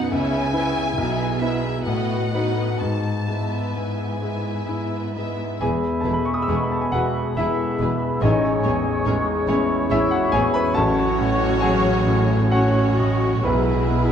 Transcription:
Already playing: F#2 B3 D#4 F#4 B4 F#5
0.11 C#2 C#3 B3 C#4 E4 E5 G#5
0.54 B3 C#4 E4 B4 E5
0.97 B1 B2 B3 E4 G#4 E5
1.40 B3 E4 G#4 B4 E5
1.85 A2 B3 F#4 B4 D#5 F#5
2.32 B3 D#4 F#4 B4 D#5
2.80 G#2 A5
3.27 G#3 B3 E4 B4 E5
3.75 G#2 B3 G#5
4.22 G#3 B3 E4 B4 E5
4.69 G#2 E4
5.14 G#3 B3 E4 B4 E5
5.60 E1 E2 G#3 B3 E4 G#4 B4 E5 G#5 B5
6.01 G#4 A4 B4 A5
6.05 E1 E2 B2 E4
6.13 B5
6.25 C#6
6.34 D#6
6.42 E6
6.48 E1 E2 G#3 B3 E4 G#4 B4 D#6
6.56 C#6
6.63 B5
6.72 A5
6.81 G#5
6.92 E1 E2 B2 E4 F#4 G#4 B4 F#5
7.36 E1 E2 E4 G#4 B4 E5 B5
7.79 E1 E2 B2 E4 G#4 B4
8.21 A1 A2 C#4 D#4 G#4 C#5 D#5 C#6
8.63 A1 E2 A2 C#4 G#4 C#5
9.05 A1 A2 G#3 C#4 D#4 G#4 C#5
9.47 A1 E2 A2 C#4 E4 G#4 C#5
9.90 A1 A2 C#4 E4 G#4 C#5 E5 C#6
10.11 F#4 F#5
10.32 A1 E2 A2 C#4 G#4 C#5 G#5
10.54 B4 B5
10.74 A1 A2 F#3 C#4 F#4 A4 C#5 A5 C#6
11.20 A2
11.61 F#3 G#4 G#5
12.07 A2
12.51 C#4 F#4 C#5 F#5 C#6
12.98 A2 D#5
13.43 B1 B2 G#3 B3 E4 G#4 B4 E5 B5
13.91 B2

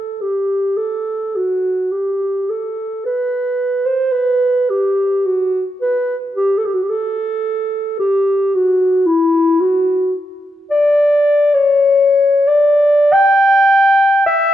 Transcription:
Already playing: A4
0.22 G4
0.77 A4
1.36 F#4
1.91 G4
2.50 A4
3.06 B4
3.86 C5
4.12 B4
4.70 G4
5.26 F#4
5.81 B4
6.36 G4
6.58 A4
6.66 G4
6.74 F#4
6.82 G4
6.90 A4
7.99 G4
8.55 F#4
9.07 E4
9.61 F#4
10.71 D5
11.54 C#5
12.47 D5
13.13 G5
14.26 E5

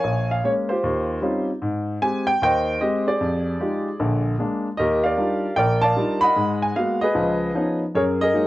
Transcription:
Already playing: C#5 F5 G#5
0.04 A#1
0.31 F5
0.44 G#3 A#3 C#4 C#5
0.69 F4 G4 C5
0.84 D#2
1.22 G3 C4 C#4 D#4 F4
1.62 G#2
2.02 G#3 C4 G4 G#5
2.27 G5
2.42 D#2 C5 D#5 G5
2.81 G#3 C4 G4 D#5
3.07 G4 G#4 D5
3.21 F2
3.60 G#3 D#4 F4 G4
3.99 A#1 D3
4.39 G#3 A#3 D4
4.77 D#2 G4 A#4 D#5
5.04 A#4 D5 F5
5.18 G3 D4 D#4 F4
5.56 A#1 A#4 D5 G5
5.81 D5 F5 A5
5.96 G3 D4 D#4 F4
6.21 D#5 F#5 B5
6.36 G#2 G#3
6.62 G#5
6.75 G#3 A#3 B3 F#4 F5
7.01 G#4 B4 D#5
7.15 C#2 F3
7.55 F3 B3 C#4 D#4
7.95 F#2 G#4 A#4 C#5
8.21 G#4 A#4 D#5
8.34 F#3 G#3 A#3 D#4

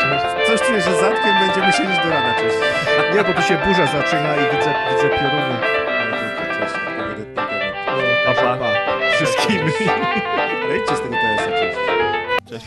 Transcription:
Already playing: G3 C4 E4 E5
0.00 G4
0.12 F2 F4 F5
0.24 C4
0.35 F3 A3 C4 F4 D5
0.48 C4 F4
0.61 C3 G4 C5
0.74 F4 D5
0.85 F3 A3 C4 F4 C5
0.99 G4
1.11 E2 C4 A5
1.24 E4
1.36 E3 G3 C4 E4 G4
1.49 G3 C4 E4
1.61 C3 E4 G5
1.73 G3 F5
1.85 E3 G3 C4 E4 G5
1.98 G4
2.11 A2 E4 A5
2.24 C4
2.36 E3 A3 C4 E4 E5
2.50 C4
2.61 E2 G4 D5
2.73 E4 E5
2.86 E3 A3 C4 E4 D5
2.99 G4
3.10 C3 C4
3.24 E4 E5
3.35 E3 G3 C4 E4 G4 G5
3.49 G3
3.60 G2 E4 A5
3.74 G3
3.86 E3 G3 C4 E4 G5
3.98 C4 E4 G4 E5
4.11 F2 C4 F5
4.24 F4 E5
4.36 F3 A3 C4 F4 G4 F5
4.49 A3 G5
4.60 C3 F4 A5
4.74 A3
4.86 F3 A3 C4 F4
5.00 G4
5.11 E2 E4 G5
5.25 C4
5.36 E3 G3 C4 E4
5.48 C4 E4
5.61 A2 G4 E5
5.74 E4 D5
5.86 B2 G3 E5
6.00 G4
6.12 C3 G3 E5
6.36 E3 G3 C4 E4
6.50 G4
6.61 G2 E4
6.74 G4
6.86 E3 G3 C4 E4
6.98 G3 C4 E4
7.11 C3
7.36 G3 C4 D4 G4
7.49 D4 G4 E5
7.62 G2 D5
7.74 G4
7.86 G3 C4 D4 G4 C5
7.99 D5
8.12 C3
8.36 G3 C4 D4 G4
8.48 D4 G4
8.61 G2 D5
8.75 G4
8.85 G3 C4 D4 G4 C5
9.01 E5
9.11 G2 D5
9.25 C5
9.36 D3 G3 B3 D4 G4 B4
9.49 B3 G4 A4
9.61 D3 B4
9.75 A4
9.86 D3 G3 B3 D4 G4
9.99 B3 F4 G4
10.12 G2 G4
10.25 F4
10.37 D3 G3 B3 D4 G4
10.49 B3 G4 A4
10.61 D3 B4
10.87 D3 G3 B3 D4 G4
11.00 B3 G4
11.12 F2 A5
11.36 F3 A3 C4 F4
11.50 F5
11.62 C3 E5
11.75 B4
11.87 F3 A3 C4 F4 A#4
11.99 C4 F4 G#4
12.13 F2 A4
12.26 B4

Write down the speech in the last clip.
cześć. Coś czuję, że z Adkiem będziemy siedzieć do rana, cześć. Nie, bo tu się burza zaczyna i widzę, widzę pioruny. O, dobrze, cześć, Adkowi odetnij internet. Cześć. No, także pa. pa. Wszystkim. Cześć, cześć. Ale idźcie z tego TS-a, cześć. Cześć,